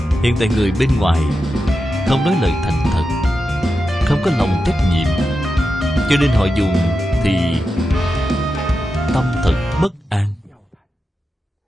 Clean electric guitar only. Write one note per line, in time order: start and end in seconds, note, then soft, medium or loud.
0.11 0.33 F2 medium
0.11 0.33 C3 medium
0.35 0.48 F2 medium
0.35 0.49 C3 medium
0.50 0.72 F2 medium
0.50 0.72 D3 medium
0.75 0.88 F2 medium
0.75 0.88 C3 medium
0.89 1.11 F2 medium
0.89 1.12 C3 medium
1.14 1.27 F2 medium
1.14 1.27 C3 medium
1.28 1.50 F2 medium
1.28 1.51 D3 medium
1.53 1.66 F2 medium
1.53 1.66 C3 medium
1.67 1.89 C3 medium
1.67 1.90 G3 medium
1.92 2.05 C3 medium
1.92 2.05 G3 medium
2.06 2.28 C3 medium
2.06 2.29 A3 medium
2.32 2.44 C3 medium
2.32 2.44 G3 medium
2.46 2.68 C3 medium
2.46 2.68 G3 medium
2.70 2.83 C3 medium
2.70 2.83 G3 medium
2.85 3.07 C3 medium
2.85 3.07 A3 medium
3.09 3.22 C3 medium
3.09 3.22 G3 medium
3.23 3.45 A#2 medium
3.23 3.45 F3 medium
3.48 3.61 A#2 medium
3.48 3.61 F3 medium
3.62 3.84 A#2 medium
3.62 3.85 G3 medium
3.87 4.00 A#2 medium
3.87 4.00 F3 medium
4.01 4.24 A#2 medium
4.01 4.24 F3 medium
4.26 4.39 A#2 medium
4.26 4.39 F3 medium
4.41 4.63 A#2 medium
4.41 4.63 G3 medium
4.65 4.78 A#2 medium
4.65 4.78 F3 medium
4.79 5.01 F2 medium
4.79 5.02 C3 medium
5.04 5.16 F2 medium
5.04 5.17 C3 medium
5.17 5.40 F2 medium
5.17 5.40 D3 medium
5.41 5.55 F2 medium
5.41 5.56 C3 medium
5.56 5.79 F2 medium
5.56 5.79 C3 medium
5.81 5.94 F2 medium
5.81 5.95 C3 medium
5.95 6.18 F2 medium
5.95 6.18 D3 medium
6.20 6.33 F2 medium
6.20 6.33 C3 medium
6.34 6.57 C3 medium
6.34 6.57 G3 medium
6.59 6.72 C3 medium
6.59 6.73 G3 medium
6.73 6.96 C3 medium
6.73 6.96 A3 medium
6.98 7.11 C3 medium
6.98 7.12 G3 medium
7.12 7.35 C3 medium
7.12 7.35 G3 medium
7.37 7.50 C3 medium
7.37 7.51 G3 medium
7.51 7.74 C3 medium
7.51 7.74 A3 medium
7.76 7.89 C3 medium
7.76 7.90 G3 medium
7.90 8.13 F2 medium
7.90 8.13 C3 medium
8.14 8.28 F2 medium
8.14 8.29 C3 medium
8.29 8.52 F2 medium
8.29 8.52 D3 medium
8.54 8.67 F2 medium
8.54 8.67 C3 medium
8.68 8.91 F2 medium
8.68 8.91 C3 medium
8.92 9.06 F2 medium
8.92 9.07 C3 medium
9.08 9.31 F2 medium
9.08 9.31 D3 medium
9.33 9.46 F2 medium
9.33 9.46 C3 medium
9.47 9.69 A#2 medium
9.47 9.70 F3 medium
9.71 9.85 A#2 medium
9.71 9.85 F3 medium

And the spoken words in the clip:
hiện tại người bên ngoài không nói lời thành thật, không có lòng trách nhiệm. Cho nên họ dùng thì tâm thật bất an.